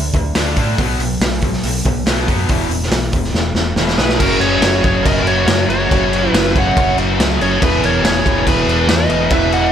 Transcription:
Already playing: D3 A3
0.13 D2 D3 A3, kick, open hi-hat
0.35 D2 D3 A3 D4, snare, open hi-hat
0.56 A2 D3 A3 D4, kick, open hi-hat
0.78 B1 B2 F#3, kick, open hi-hat
0.82 B3
0.99 B1 B2 F#3, open hi-hat
1.19 B1 B2 F#3, snare, open hi-hat
1.42 B2 F#3, kick, open hi-hat
1.53 snare
1.63 B1 B2 F#3, open hi-hat
1.85 B1 B2 F#3, kick, open hi-hat
2.06 B1 B2 F#3 B3, snare, open hi-hat
2.27 F#2 B2 F#3 B3, kick, open hi-hat
2.48 E1 E2 B2 E3, kick, open hi-hat
2.69 E1 E2 B2, open hi-hat
2.82 snare
2.90 B1 E2 B2, snare, open hi-hat
2.94 B2
3.12 E1 E2 B2, kick, open hi-hat
3.16 E2
3.24 snare
3.33 E1 E2 B2, snare
3.55 E1 E2 B2, snare
3.76 E1 E2 B2 E3, snare
3.88 snare
3.97 B1 E2 B2 E3 G#4 B4, snare
4.09 snare
4.19 F#1 F#2 C#3 F#3 F#4 A#4, kick, crash
4.23 F#3
4.40 F#1 G#4 C#5, crash
4.61 F#1 F#2 C#3 F#3 C#5, snare, crash
4.65 F#4
4.83 F#1 F#2 C#3 F#3 G#4 C#5, kick, crash
4.88 F#2
5.04 F#1 F#2 C#3 F#3 A#4 D#5, kick, crash
5.18 F#4 A#4
5.24 F#1 C#5, crash
5.30 F#4
5.46 F#2, snare, crash
5.50 F#2 C#3 F#3
5.67 F#1 F#4 C#5, crash
5.71 F#2 C#3 F#3
5.90 F#1 F#2 C#3 F#3, kick, crash
6.13 crash
6.28 E4
6.33 F#1 F#2 C#3 F#3 B4, snare, crash
6.54 F#2 C#3 F#3 C#5, kick, crash
6.59 F#5
6.76 F#1 F#2 C#3 F#3, kick, crash
6.97 F#1, crash
7.18 C#2 F#2 C#3 F#3, snare, crash
7.38 F#1 F#2 G#4, crash
7.42 C#3 F#3 C#5
7.61 E1 E2 B2 E3 G#4 B4, kick, crash
7.82 E1 A#4 C#5, crash
8.03 E1 E2 B2 E3 G#4 C#5, snare, crash
8.23 E1 E2 B2 E3, kick, crash
8.46 E1 E2 B2 E3 G#4 B4, kick, crash
8.67 E1, crash
8.87 E2 B2 E3 B4 D#5, snare, crash
9.09 E1 E2 B2 E3, crash
9.30 E1 E2 B2 E3 B4 E5, kick, crash
9.52 D#5 F#5, crash

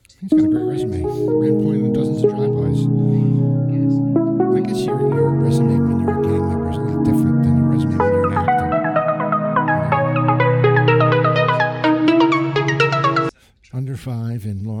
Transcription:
0.32 B2 D#3 G#3 D#4
0.56 F#4
1.04 G#4
1.28 A#4
2.24 C#4 G#4
4.16 C#3 E3 A#3 E4
4.40 F#4
4.88 G#4
5.12 A#4
6.08 D#4 G#4
8.00 B2 D#3 G#3 G#4 B4
8.24 D#6
8.36 G#4
8.48 F#5 B5
8.72 E5
8.84 G#5
8.96 D#5 E6
9.08 D#5
9.20 B4
9.32 D#5
9.56 B4
9.68 G#5
9.92 G#4 C#5
10.16 D#6
10.28 G#4
10.40 B4 B5
10.64 G#4
10.76 G#5
10.88 A#4 E6
11.00 D#5
11.12 B4
11.24 D#5
11.36 D#5
11.48 B4
11.60 G#5
11.84 C#3 E3 D#4 E4 A#4
12.08 E4 E6
12.20 A#4
12.32 C#6
12.56 G#4
12.68 A#5
12.80 A#4 E6
12.92 E5
13.04 C#5
13.16 E5

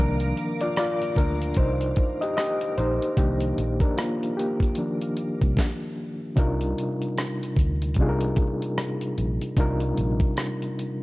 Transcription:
Already playing: C2 D#3 F3 A#4 F5 A#5 D6
0.00 A#3 D4
0.20 closed hi-hat
0.37 closed hi-hat
0.61 F4 D5, closed hi-hat
0.77 F4 D5, cross-stick, closed hi-hat
1.02 closed hi-hat
1.16 D2 D4 A#4, kick, closed hi-hat
1.42 closed hi-hat
1.54 C2 C5, kick, closed hi-hat
1.59 D#4
1.81 closed hi-hat
1.96 kick, closed hi-hat
2.21 G4 D#5, closed hi-hat
2.37 G4 D#5, cross-stick, closed hi-hat
2.61 closed hi-hat
2.78 A#1 D#4 C5, closed hi-hat
3.02 closed hi-hat
3.17 C2 D#3 F3 A#3 D4 G4, kick, closed hi-hat
3.40 closed hi-hat
3.58 A#1, closed hi-hat
3.80 D4 A#4, kick, closed hi-hat
3.97 A#3 F4, cross-stick, closed hi-hat
4.23 closed hi-hat
4.37 A#3 G4, closed hi-hat
4.60 kick, closed hi-hat
4.75 D#3 F3 A#3 D4, closed hi-hat
5.01 closed hi-hat
5.17 closed hi-hat
5.41 C2, kick, closed hi-hat
5.57 kick, snare
6.36 C2 C3 G3 D4 D#4 F4 A#4, kick, closed hi-hat
6.61 closed hi-hat
6.78 closed hi-hat
7.02 closed hi-hat
7.18 cross-stick, closed hi-hat
7.43 closed hi-hat
7.57 D2, kick, closed hi-hat
7.82 closed hi-hat
7.94 C2, kick, closed hi-hat
7.99 C3 G3 D4 D#4 F4 G#4
8.09 A#4
8.21 closed hi-hat
8.36 kick, closed hi-hat
8.62 closed hi-hat
8.78 cross-stick, closed hi-hat
9.01 closed hi-hat
9.18 A#1, closed hi-hat
9.42 closed hi-hat
9.57 C2 C3 G3 D4 D#4 F4 A#4, kick, closed hi-hat
9.80 closed hi-hat
9.97 A#1, closed hi-hat
10.20 kick, closed hi-hat
10.37 cross-stick, closed hi-hat
10.62 closed hi-hat
10.79 closed hi-hat

